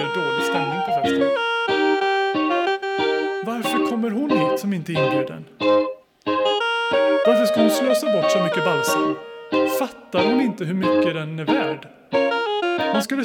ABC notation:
X:1
M:4/4
L:1/8
Q:1/4=184
K:Ebmix
V:1 name="Alto saxophone"
B6 z d | B2 G2 G2 z F | G G4 z3 | z8 |
z6 z A | B2 d2 e2 e d | e e e2 B3 z | z8 |
z8 | z2 d B A F E D |]
V:2 name="Clean electric guitar"
z2 [DFB] a g f [DFBe] d | z2 [EGB] z3 [EGd] z | z2 [EGB] z3 [EGd] z | z2 [EGc] z3 [EGc] z |
z2 [EAc] z3 [EAc] z | z2 [EGB] z3 [EGB] z | z2 [EGd] z3 [EGd] z | z2 [EGc] z3 [EGB] z |
z2 [EAc] z3 [EAB] z | z2 [DFB] z3 [DFB] z |]